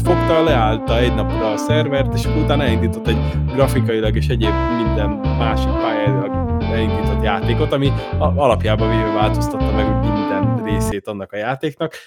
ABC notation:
X:1
M:4/4
L:1/16
Q:"Swing 16ths" 1/4=110
K:Bblyd
V:1 name="Clean electric guitar"
[CDA] z [CDA] [CDA] z2 [CDA] [CDA] z [CDB] [CDA] z4 z | [CDA] z [CDA] [CDA] z2 [CDA] [CDA] z [CDB] [CDA] z4 z | [DEB] z [DEB] [DEB] z2 [DEB] [DEB] z [DEc] [DEB] z4 z | [DGA] z [DGA] [DGA] z2 [DGA] [DGA] z [DGc] [DGA] z4 z |
[CDA] z [CDA] [CDA] z2 [CDA] [CDA] z [CDB] [CDA] z4 z |]
V:2 name="Trombone"
E4 (3D2 C2 C2- (3C2 E2 D2- (3D2 C2 B,2 | A,8 z8 | E4 (3D2 C2 C2- (3C2 E2 D2- (3D2 C2 B,2 | A,8 z8 |
E4 (3D2 C2 C2- C D3 C A,3 |]
V:3 name="Fingered electric bass" clef=bass
B,,,2 z B,,,2 z C,,2 B,,,2 z2 B,, z B,,, A,,, | B,,,3 F,,2 z D,,2 D,, z B,,, A,, z B,,, D,, =B,,, | C,,2 z C,,2 z D,,2 C,,2 z2 C, z F,,, E,,, | F,,,3 C,,2 z A,,,2 z A,,, z F,,, F,, z F,,, A,,, |
B,,,2 z B,,,2 z C,,2 B,,,2 z2 B,, z B,,, ^F,,, |]